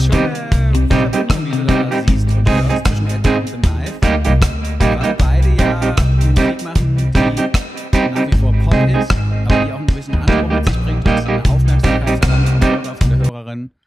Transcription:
0.12 D#3 G3 C4 D#4 G4, kick, closed hi-hat
0.35 closed hi-hat
0.52 C2, kick, closed hi-hat
0.75 C3, closed hi-hat
0.90 A#1 C3 G3 C4 D#4 G4, kick, closed hi-hat
1.13 G3 C4 D#4 G4, closed hi-hat
1.30 D#3, kick, cross-stick, closed hi-hat
1.53 C3, closed hi-hat
1.68 C3 G3 C4 D#4 G4, kick, closed hi-hat
1.91 G3 C4 D#4 G4, closed hi-hat
2.08 G#1 G#2, kick, closed hi-hat
2.30 closed hi-hat
2.46 C2 G#3 C4 D#4 G#4, kick, open hi-hat
2.69 G#3 C4 D#4 G#4, closed hi-hat
2.85 G#1, kick, cross-stick, closed hi-hat
3.09 closed hi-hat
3.24 G#3 C4 D#4 G#4, kick, closed hi-hat
3.47 closed hi-hat
3.64 D#2, kick, closed hi-hat
3.86 closed hi-hat
4.02 D2 G3 A#3 D#4 G4, kick, closed hi-hat
4.25 C2 G3 A#3 D#4 G4, closed hi-hat
4.42 kick, cross-stick, closed hi-hat
4.65 closed hi-hat
4.80 A#1 G3 A#3 D#4 G4, kick, closed hi-hat
5.03 G3 A#3 D#4 G4, closed hi-hat
5.19 C2, kick, closed hi-hat
5.42 closed hi-hat
5.58 A#1 G3 C4 D#4 G4, kick, closed hi-hat
5.82 G3 C4 D#4 G4, closed hi-hat
5.97 C2, kick, cross-stick, closed hi-hat
6.21 closed hi-hat
6.36 G3 C4 D#4 G4, kick, closed hi-hat
6.59 closed hi-hat
6.75 C2, kick, closed hi-hat
6.98 closed hi-hat
7.15 A#1 G3 C4 D#4 G4, kick, closed hi-hat
7.37 G3 C4 D#4 G4, closed hi-hat
7.54 kick, cross-stick, closed hi-hat
7.77 closed hi-hat
7.93 G3 C4 D#4 G4, kick, closed hi-hat
8.16 G3 C4 D#4 G4, closed hi-hat
8.32 G#1, kick
8.72 C2 G#3 C4 D#4 G#4, kick
8.94 G#3 C4 D#4 G#4
9.10 G#1, kick, cross-stick
9.50 G#3 C4 D#4 G#4, kick
9.88 kick
10.13 D#2
10.27 D2 G3 A#3 D#4 G4, kick
10.50 G3 A#3 D#4 G4
10.67 A#1, kick, cross-stick
11.06 A#1 G3 A#3 D#4 G4, kick
11.28 G3 A#3 D#4 G4
11.45 C2, kick, closed hi-hat
11.68 closed hi-hat
11.83 A#1 G3 C4 D#4 G4, kick, closed hi-hat
12.07 G3 C4 D#4 G4, closed hi-hat
12.22 C2, kick, cross-stick, closed hi-hat
12.46 closed hi-hat
12.61 G3 C4 D#4 G4, kick, closed hi-hat
12.84 closed hi-hat
13.01 C2, kick, closed hi-hat
13.24 closed hi-hat

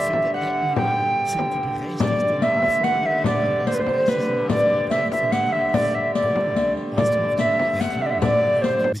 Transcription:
Already playing: G2 D3 D5 E5 G5
0.13 E5, frame drum
0.34 F#5
0.56 frame drum
0.76 G5, frame drum
1.18 frame drum
1.39 frame drum
1.60 frame drum
1.80 frame drum
2.00 G2 D3 D5, riq, frame drum
2.22 frame drum
2.42 E5, riq, frame drum
2.62 E5, riq, frame drum
2.84 F#5, riq
3.05 E5, frame drum
3.24 D5, riq, frame drum
3.45 frame drum
3.65 C5, riq, frame drum
3.74 B4
3.79 C5
3.87 riq, frame drum
4.07 B4, riq
4.29 frame drum
4.49 D5, riq, frame drum
4.70 frame drum
4.90 E5, riq, frame drum
5.12 E5, riq, frame drum
5.32 F#5, riq
5.52 E5, frame drum
5.69 E5
5.74 D5, riq, frame drum
5.94 E5
6.15 D5, riq
6.36 frame drum
6.56 E5, riq
6.77 riq, frame drum
6.97 G2 D3 D5, riq, frame drum
7.19 frame drum
7.38 E5, riq, frame drum
7.59 E5, riq, frame drum
7.80 F#5, riq
8.01 E5
8.06 D5
8.11 E5
8.21 D5, riq, frame drum
8.43 D5, frame drum
8.62 C5, riq, frame drum
8.84 C5, riq, frame drum

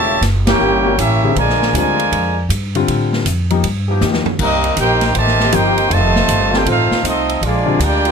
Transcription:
Already playing: E1 A#2 C#3 E3 A3 C#4 G4 C#5 E5 A5
0.21 F#1, snare, hi-hat pedal, ride
0.46 E3 A#3 C#4 E4 G4 A#4 C#5 G5, snare, ride
0.59 G1
0.85 G3 A#3 C#4 F#4
0.98 A1 A#3 C#4 E4 G4 A#4 E5, hi-hat pedal, ride
1.24 D3 G3 C4 G#4
1.35 A#1 D3 F3 G#3 A#3 D4 F4 G#4 A#4 D5 G#5, ride
1.50 snare
1.62 snare
1.73 D2 D3 F3 G3 G#3 C4 F4 A#4 D5 G#5, hi-hat pedal, ride
1.99 ride
2.12 F2, ride
2.49 G2, hi-hat pedal, ride
2.75 D3 G3 C4 F4, ride
2.88 A2, ride
3.13 snare
3.25 F2, hi-hat pedal, ride
3.50 F3 A#3 D#4 G4, ride
3.63 G2, ride
3.87 F3 B3 D#4 G4
4.01 D#2 F3 A#3 D#4 G4, snare, hi-hat pedal
4.14 snare
4.25 muted upright bass stroke, floor tom
4.39 C2 G3 A#3 C4 D#4 G4 A#4 D#5, kick, crash
4.64 ride
4.77 A#1 A#3 D#4 G4 A#4 C5 G5, hi-hat pedal, ride
5.01 snare, ride
5.15 A1 D#3 A3 A#3 G4 C5 D#5 A5, ride
5.27 snare
5.40 D#3 A#3 C4 G4, snare
5.52 G1 F3 A#3 D#4 G4 A#4 C5 G5, hi-hat pedal, ride
5.78 ride
5.90 F1 C3 D#3 A3 C4 F4 C5 D#5 A5, ride
6.16 snare
6.28 G1, hi-hat pedal, ride
6.53 D#3 G3 A3 C4 F4 G4 A4 C5 G5, snare
6.57 D#4
6.65 A1 A3 C4 F4, ride
6.70 D#4 A4 C5 F5
6.91 muted upright bass stroke, snare
7.03 C2 A3 C4 D#4, hi-hat pedal, ride
7.07 C4 F4 A4 D#5
7.29 ride
7.41 A#1 D3 F3 G#3 A#3 D4 F4 D5, ride
7.46 A#3 G#4
7.66 D3 G3 C4 F4
7.79 D2 G#3 D4 G4, hi-hat pedal, ride
7.83 F4 A#4 D5 G5
8.05 D#3 G3 B3 F4, ride

